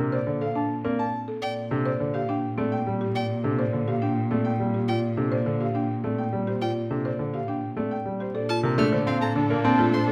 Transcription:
Already playing: A#2 C3 D4
0.00 A#4
0.12 C5 D5
0.27 D3
0.41 A4 F5
0.56 D4 A5
0.84 A#3 C4 D5
0.99 A5
1.28 A4
1.42 A#2 D5 G5
1.71 C3 D4 A4
1.85 C5 D5
2.00 D3
2.14 G4 F5
2.29 D4 G5
2.58 A3 C4 D5
2.72 G5
2.87 G3
3.01 G4
3.15 D5 G5
3.44 C3 D4 A4
3.58 C5 D5
3.73 D3
3.88 G4 F5
4.02 D4 G5
4.30 A3 C4 D5
4.45 G5
4.60 G3
4.74 G4
4.88 F4 D5 G5
5.17 C3 D4 A4
5.31 C5 D5
5.46 D3
5.60 G4 F5
5.75 D4 G5
6.04 A3 C4 D5
6.18 G5
6.33 G3
6.47 G4 C5
6.61 F4 D5 G5
6.90 C3 D4 A4
7.05 C5 D5
7.19 D3
7.33 G4 F5
7.48 D4 G5
7.76 A3 C4 D5
7.91 G5
8.06 G3
8.20 G4 C5
8.35 A#2 D4 A4 D5
8.49 F4 A5
8.63 C3 A#4
8.77 A3 D4 D5 F6
8.92 D3 C5
9.06 C4 F5
9.21 A4 A5 A#5
9.36 D3 D4
9.50 A#3 D5
9.64 C4 A5
9.79 A3 F4
9.93 C5 C6
10.07 A4 D5

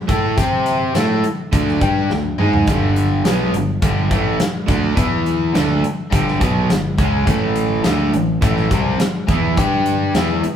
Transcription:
0.08 A2 A3 E4 A4, kick, closed hi-hat
0.38 C3 C4 G4 C5, kick, closed hi-hat
0.66 closed hi-hat
0.95 A2 A3 E4 A4, snare, closed hi-hat
1.24 muted overdriven electric guitar stroke, muted picked electric bass stroke, closed hi-hat
1.52 D2 D3 A3 D4, kick, closed hi-hat
1.68 snare
1.81 G2 G3 D4 G4, kick, closed hi-hat
2.10 D2 D3 A3, snare
2.38 G#2 G#3 D#4 G#4, mid tom
2.53 floor tom
2.67 G1 G2 D3 G3, kick, closed hi-hat
2.96 closed hi-hat
3.24 B1 B2 F#3 B3, snare, closed hi-hat
3.53 G1 G2 D3, closed hi-hat
3.82 G1 G2 D3 G3, kick, closed hi-hat
4.11 A1 A2 E3 A3, kick, closed hi-hat
4.40 muted overdriven electric guitar stroke, muted picked electric bass stroke, snare, closed hi-hat
4.68 D2 D3 A3 D4, kick, closed hi-hat
4.97 E2 E3 B3 E4, kick, closed hi-hat
5.26 closed hi-hat
5.54 D2 D3 A3 D4, snare, closed hi-hat
5.83 muted picked electric bass stroke, muted overdriven electric guitar stroke, closed hi-hat
6.10 G1 G2 D3 G3, kick, closed hi-hat
6.28 snare
6.40 B1 B2 F#3 B3, kick, closed hi-hat
6.69 G1 G2 D3, snare, closed hi-hat
6.98 C#2 C#3 G#3 C#4, kick, closed hi-hat
7.26 A1 A2 E3 A3, kick, closed hi-hat
7.56 closed hi-hat
7.84 D2 D3 A3 D4, snare, closed hi-hat
8.14 A1 A2 E3, closed hi-hat
8.42 A1 A2 E3 A3, kick, closed hi-hat
8.57 snare
8.70 C2 C3 G3 C4, kick, closed hi-hat
8.99 muted picked electric bass stroke, muted overdriven electric guitar stroke, snare, closed hi-hat
9.27 E2 E3 B3 E4, kick, closed hi-hat
9.57 G2 G3 D4 G4, kick, closed hi-hat
9.86 closed hi-hat
10.14 E2 E3 B3 E4, snare, closed hi-hat
10.44 muted overdriven electric guitar stroke, muted picked electric bass stroke, closed hi-hat

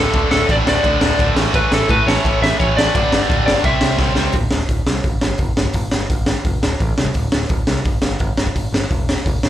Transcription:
Already playing: D2 A2 A4
0.00 D3
0.13 D1 D2 A2 D3, kick, crash
0.31 D1 A4, snare
0.48 A1 D2 A2 D3 D5, kick, crash
0.65 D1 D2 A2 D3 D5, snare
0.84 D2 A2 D3, kick, crash
1.01 D1, snare
1.18 D1 D2 A2 D3, kick, crash
1.35 A1 A2 E3 A3, snare
1.53 A1 A2 E3 A3 B4, kick, crash
1.71 A1 A4, snare
1.89 A2 E3 A3 B4, kick, crash
2.06 A1 A2 E3 A3 C#5, snare
2.24 A1 A2 E3 A3, kick, crash
2.41 A1 E5, snare
2.60 A1 A2 E3 A3 C#5, kick, crash
2.77 A1 A2 E3 A3 D5, snare
2.95 G1 G2 D3 G3, kick, crash
3.12 G1, snare
3.30 D1 G2 D3 G3, kick, crash
3.46 G1 G2 D3 G3 D5, snare
3.64 C2 C3 G3 C4 E5, kick, crash
3.81 C2, snare
3.98 C2 C3 G3 C4, kick, snare
4.15 C#2 C3 G3 C4, snare
4.32 D1, kick, open hi-hat
4.51 D1, snare
4.69 D1, kick, open hi-hat
4.87 C2, snare
5.04 G1, kick, open hi-hat
5.21 G1, snare
5.38 F#1, kick, open hi-hat
5.57 G1, snare
5.66 kick
5.73 G1, kick, open hi-hat
5.91 G1, snare
6.10 G1, kick, open hi-hat
6.26 snare
6.45 F1, kick, open hi-hat
6.63 D1, snare
6.80 A1, kick, open hi-hat
6.98 C2, snare
7.06 kick
7.14 D1, kick, open hi-hat
7.32 D1, snare
7.49 D1, kick, open hi-hat
7.67 C2, snare
7.85 G1, kick, open hi-hat
8.02 G1, snare
8.19 G1, kick, open hi-hat
8.37 G1, snare
8.47 kick
8.55 G1, kick, open hi-hat
8.72 G1, snare
8.91 E1, kick, open hi-hat
9.09 snare
9.26 F1, kick, open hi-hat
9.43 D1, snare

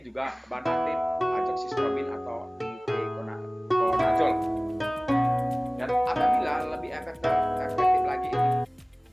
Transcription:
0.65 E2 B3 E4
1.21 F#4
1.72 A4
1.77 F#2 G#4
2.60 A4
2.88 A2 G#4
3.70 F#4
3.92 F#4
3.99 G#2 B3 E4
4.80 D#4
5.08 B2 C#4
5.89 B3
6.16 F#2 B3 D#4
7.24 G#2 B3 E4
7.78 F#4
8.33 B2 G#4

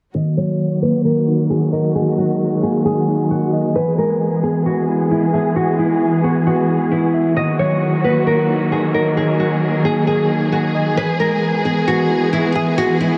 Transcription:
0.15 D#3 F#3 A#3 F#4 D#5
0.37 F#3 C#5
0.82 A#3 B4
1.05 D#3 A#4
1.28 D#4
1.50 D#3 G#4
1.72 A#4 D#5
1.95 D#3 G#3 G#4
2.18 F#3 F#4
2.63 A#3 G#4
2.85 D#3 G#4
3.08 D#4
3.30 D#3 F#4
3.53 D#5
3.76 E3 G#3 B3 G#4 B4
3.98 G#3 A#4
4.43 B3 G#4
4.66 E3 F#4
4.88 E4
5.11 E3 E4
5.34 G#4 E5
5.56 E3 F#4
5.79 G#3 E4
6.24 B3 F#4
6.46 E3 F#4
6.69 E4
6.91 E3 E4
7.14 E5
7.36 D#3 F#3 A#3 F#4 D#5
7.59 F#3 C#5
8.04 A#3 B4
8.27 D#3 A#4
8.49 D#4
8.72 D#3 G#4
8.94 A#4 D#5
9.17 D#3 G#4
9.40 F#3 F#4
9.85 A#3 G#4
10.07 D#3 G#4
10.30 D#4
10.52 D#3 F#4
10.75 D#5
10.97 E3 G#3 B3 B4
11.20 G#3 A#4
11.65 B3 G#4
11.88 E3 F#4
12.10 E4
12.33 E3 E4
12.55 G#4 E5
12.78 E3 F#4
13.00 G#3 E4

